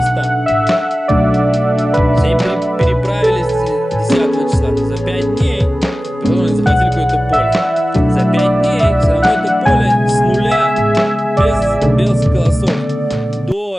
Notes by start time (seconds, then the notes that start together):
Already playing: B1 D4 A4 E5 F#5
0.06 closed hi-hat
0.23 closed hi-hat
0.46 A1 E5, closed hi-hat
0.67 snare, closed hi-hat
0.91 closed hi-hat
1.08 B1 F#3 A3 D4 D5, kick, closed hi-hat
1.34 closed hi-hat
1.54 closed hi-hat
1.78 closed hi-hat
1.94 B4, kick, closed hi-hat
1.98 B1
2.17 kick, closed hi-hat
2.39 snare, closed hi-hat
2.62 closed hi-hat
2.79 B1 E3 B4 C#5 G#5, kick, closed hi-hat
3.05 closed hi-hat
3.23 A4, closed hi-hat
3.49 closed hi-hat
3.66 closed hi-hat
3.91 A1, closed hi-hat
4.09 B3 C#4 G#4, snare, closed hi-hat
4.34 closed hi-hat
4.52 A1 G#4, kick, closed hi-hat
4.77 closed hi-hat
4.96 closed hi-hat
5.21 closed hi-hat
5.37 C#2, kick, closed hi-hat
5.60 kick, closed hi-hat
5.81 snare, closed hi-hat
6.04 closed hi-hat
6.23 A#1 G#3 B3 C#4, closed hi-hat
6.48 closed hi-hat
6.66 B1 E4 D5 F#5, kick, closed hi-hat
6.92 closed hi-hat
7.09 closed hi-hat
7.33 A1 E5, closed hi-hat
7.52 snare, closed hi-hat
7.76 closed hi-hat
7.94 B1 F#3 A3 D4, kick, closed hi-hat
8.19 closed hi-hat
8.37 D5, closed hi-hat
8.64 closed hi-hat
8.79 E5, kick, closed hi-hat
8.84 B1
9.03 kick, closed hi-hat
9.23 F#5, snare, closed hi-hat
9.47 closed hi-hat
9.66 B1 C#3 G#3 B3 G#4 E5 G#5, kick, closed hi-hat
9.90 closed hi-hat
10.09 closed hi-hat
10.34 closed hi-hat
10.51 E5, closed hi-hat
10.76 A1, closed hi-hat
10.95 snare, closed hi-hat
11.19 closed hi-hat
11.37 A1 D5, kick, closed hi-hat
11.62 closed hi-hat
11.81 B1 C#3 D3 A3 B3 A4 D5, closed hi-hat
12.06 closed hi-hat
12.22 kick, closed hi-hat
12.27 B1
12.45 kick, closed hi-hat
12.67 snare, closed hi-hat
12.89 closed hi-hat
13.10 A#1, snare, closed hi-hat
13.33 closed hi-hat